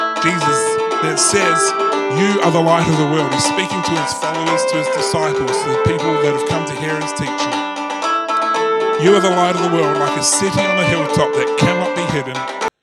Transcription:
Already playing: A3 E4
0.16 A3 E4
0.28 A3 E4
0.41 A3 E4 A4
0.66 A3 E4
0.78 A3 E4
0.91 A3 E4 F4
1.11 G4
1.15 A3 E4 F4
1.29 A3 E4
1.35 A4
1.41 A3 E4 G4
1.66 A3 E4
1.79 A3 E4
1.85 A4
1.92 G3 D4 G4
1.96 G4
2.17 G3 D4 G4
2.29 G3 D4
2.42 G3 D4 F4
2.52 G4
2.62 F4
2.68 G3 D4 G4
2.78 G3 D4 F4
2.86 G4
2.92 G3 D4 F4
3.18 G3 D4
3.32 G3 D4
3.44 G3 D4
3.70 G3 D4
3.83 G3 D4
3.96 C3 G3
4.22 C3 G3
4.34 C3 G3
4.46 C3 G3 C5
4.73 C3 G3
4.86 C3 G3
4.98 C3 G3 G4
5.23 C3 G3
5.35 C3 G3
5.45 C3 G3 A4 C5
5.50 A4
5.73 C3 G3 C5
5.86 C3 G3
5.99 G3 D4 A4
6.06 C5
6.14 A4
6.24 G3 D4
6.37 G3 D4
6.42 A4
6.49 G3 D4 G4
6.76 G3 D4
6.89 G3 D4
7.01 G3 D4
7.26 G3 D4
7.38 G3 D4
7.52 G3 D4
7.76 G3 D4
7.90 G3 D4
8.02 A3 E4
8.28 A3 E4
8.42 A3 E4
8.54 A3 E4 A4
8.77 A3 A4
8.81 E4 G4
8.93 A3 E4
9.05 A3 E4 F4
9.27 G4
9.31 A3 E4 F4
9.44 A3 E4
9.55 A3 E4 G4
9.59 G4
9.82 A3 E4
9.95 A3 E4
10.07 G3 D4
10.32 G3 D4
10.46 G3 D4
10.57 G3 D4 D5
10.82 G3 D4 C5
10.95 G3 D4
11.07 G3 D4 A4
11.27 C5
11.33 G3 D4 A4
11.47 G3 D4
11.58 G3 D4 C5
11.84 G3 D4 C5
11.96 G3 D4
12.09 C3 G3
12.35 C3 G3
12.48 C3 G3
12.61 C3 G3 A4

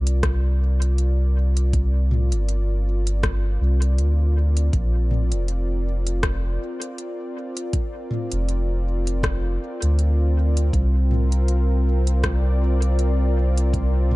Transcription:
Already playing: C2 C4 F4 A#4 D5
0.07 closed hi-hat
0.23 kick, cross-stick, closed hi-hat
0.82 closed hi-hat
0.98 closed hi-hat
1.57 closed hi-hat
1.73 kick, closed hi-hat
2.11 mid tom
2.31 G1, closed hi-hat
2.49 closed hi-hat
3.07 closed hi-hat
3.23 kick, cross-stick, closed hi-hat
3.61 C2
3.82 closed hi-hat
3.98 D2, closed hi-hat
4.57 closed hi-hat
4.73 A#1 C4, kick, closed hi-hat
5.11 mid tom
5.32 F1, closed hi-hat
5.48 closed hi-hat
6.07 closed hi-hat
6.23 kick, cross-stick, closed hi-hat
6.82 closed hi-hat
6.98 closed hi-hat
7.57 closed hi-hat
7.73 kick, closed hi-hat
8.11 mid tom
8.31 F1, closed hi-hat
8.49 closed hi-hat
9.07 closed hi-hat
9.23 kick, cross-stick, closed hi-hat
9.82 D2, closed hi-hat
9.99 closed hi-hat
10.57 closed hi-hat
10.73 C2, kick, closed hi-hat
10.86 F4
10.98 A#4
11.11 mid tom
11.32 closed hi-hat
11.48 closed hi-hat
12.07 D5, closed hi-hat
12.23 kick, cross-stick, closed hi-hat
12.82 closed hi-hat
12.99 closed hi-hat
13.58 closed hi-hat
13.74 kick, closed hi-hat
14.11 mid tom

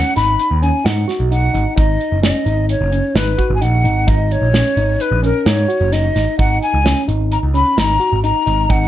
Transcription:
Already playing: C#4 F#5
0.16 G#1 D#4 B5, snare, closed hi-hat
0.39 closed hi-hat
0.51 D#2
0.62 C#4 G#5, closed hi-hat
0.84 G#2 D#4 F#5, snare, closed hi-hat
1.08 F#4, snare, closed hi-hat
1.20 B1
1.31 D#4 F#5, closed hi-hat
1.54 G#1 D#4, closed hi-hat
1.76 G#1 D#4 D#5, kick, closed hi-hat
2.01 closed hi-hat
2.12 F#1
2.22 C#4 D#5, snare, closed hi-hat
2.46 G#1 D#4, closed hi-hat
2.69 C#5, closed hi-hat
2.81 F#1
2.92 C#4, closed hi-hat
3.15 G#1 D#4 B4, snare, closed hi-hat
3.38 F#4, kick, closed hi-hat
3.50 G#1
3.55 G#5
3.61 A#1 D#4 F#5, closed hi-hat
3.84 G#1 D#4, closed hi-hat
4.07 G#1 D#4 D#5, kick, closed hi-hat
4.31 C#5, closed hi-hat
4.42 A#1
4.53 C#4, snare, closed hi-hat
4.77 G#1 D#4, closed hi-hat
5.00 B4, closed hi-hat
5.12 A#1
5.23 C#4 A#4, closed hi-hat
5.46 G#2 D#4 C#5, snare, closed hi-hat
5.68 F#4, closed hi-hat
5.81 F#1
5.92 D#4 D#5, snare, closed hi-hat
6.16 G#1 D#4, snare, closed hi-hat
6.39 G#1 D#4 F#5, kick, closed hi-hat
6.62 G#5, closed hi-hat
6.74 C#2
6.85 C#4, snare, closed hi-hat
7.08 G#1 D#4, closed hi-hat
7.32 A#5, closed hi-hat
7.43 C#2
7.54 C#4 B5, closed hi-hat
7.77 G#1 D#4 A#5, snare, closed hi-hat
8.00 F#4, closed hi-hat
8.13 G#1
8.23 D#4 A#5, closed hi-hat
8.46 G#1 D#4, closed hi-hat
8.69 G#1 D#4 F#5, kick, closed hi-hat

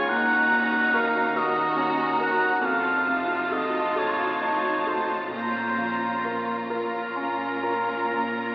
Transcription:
Already playing: C#2 C#3 G#3 F4 G#4 C#5 C#6
0.09 D#2 C#4 D#4 F#4 F#5 A#5
0.51 A#2
0.93 F#4 A#4 F5
1.36 C#4 F#4 A#4 D#5 A#5
1.77 C#4
2.19 F#4 A#4
2.23 F#5
2.61 F1 F2 F4 F#4 A5
2.65 D#4 F5
3.07 C3
3.51 F#4 A4 D#5
3.95 A1 A2 F#4 A4 C#5
4.41 D#4
4.85 F#4 A4 C5
5.31 A#1 A#2 C#4 F4 C5 A#5
5.78 F3
6.25 F4 A#4
6.70 C#4 F4 A#4 A#5
7.16 C#4
7.63 F4 A#4
8.12 A#2

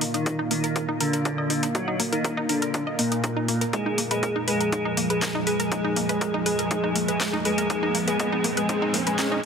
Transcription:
Already playing: A#2 A#3 F5
0.01 D#4, open hi-hat
0.14 D#3 D#4, closed hi-hat
0.26 D#4, kick, closed hi-hat
0.39 D#4
0.51 D#3 A#3 D#4, open hi-hat
0.64 A#4, closed hi-hat
0.76 A#4, kick, closed hi-hat
0.89 D#4
1.00 D3 D4 A#4, open hi-hat
1.13 A#4, closed hi-hat
1.25 D4, kick, closed hi-hat
1.38 D#5
1.50 D#4, open hi-hat
1.63 D#4, closed hi-hat
1.75 F#3 D#4 F#4, kick, closed hi-hat
1.88 D#4
2.00 A#3, open hi-hat
2.13 D#3 D#4 A#4, closed hi-hat
2.24 A#4, kick, closed hi-hat
2.37 D#4
2.49 D3 D4 A#4, open hi-hat
2.62 A#4, closed hi-hat
2.74 D4, kick, closed hi-hat
2.87 D#5
2.99 A#2 A#3 D#4, open hi-hat
3.12 D#4, closed hi-hat
3.24 D#4, kick, closed hi-hat
3.37 D#4
3.48 A#3, open hi-hat
3.61 A#4, closed hi-hat
3.73 F3 G#3 D#4 G#4, kick, closed hi-hat, riser
3.86 D#4
3.98 A#3, open hi-hat
4.11 G#3 G#4 B4, closed hi-hat, mid tom
4.23 A#4, kick, closed hi-hat
4.36 D#4
4.48 G#3 G#4 B4, open hi-hat
4.60 A#4, closed hi-hat
4.72 G#3 D#4 G#4, kick, closed hi-hat
4.85 D#4
4.97 A#3, open hi-hat
5.10 G#3 G#4 B4, closed hi-hat
5.22 A#4, kick, snare, closed hi-hat
5.35 D#4, mid tom
5.47 G#3 G#4 B4, open hi-hat
5.60 A#4, closed hi-hat
5.72 G#3 D#4 G#4, kick, closed hi-hat
5.84 D#4
5.96 A#3, open hi-hat
6.09 G#3 G#4 B4, closed hi-hat, mid tom
6.21 A#4, kick, closed hi-hat
6.34 D#4
6.46 G#3 G#4 B4, open hi-hat
6.59 A#4, closed hi-hat
6.71 G#3 D#4 G#4, kick, closed hi-hat
6.84 D#4
6.96 A#3, open hi-hat
7.08 G#3 G#4 B4, closed hi-hat
7.20 A#4, kick, snare, closed hi-hat
7.33 D#4
7.45 G#3 G#4 B4, open hi-hat
7.58 A#4, closed hi-hat, mid tom
7.70 G#3 D#4 G#4, kick, closed hi-hat
7.83 D#4
7.95 A#3, open hi-hat
8.08 G#3 G#4 B4, closed hi-hat, mid tom
8.19 G#3 D#4 G#4, kick, closed hi-hat
8.32 D#4
8.44 A#3, open hi-hat
8.57 G#3 G#4 B4, closed hi-hat
8.69 G#3 D#4 G#4, kick, closed hi-hat
8.82 D#4
8.94 A#3, open hi-hat
9.07 G#3 G#4 B4, closed hi-hat
9.19 G#3 D#4 G#4, kick, snare, closed hi-hat
9.31 D#4, mid tom

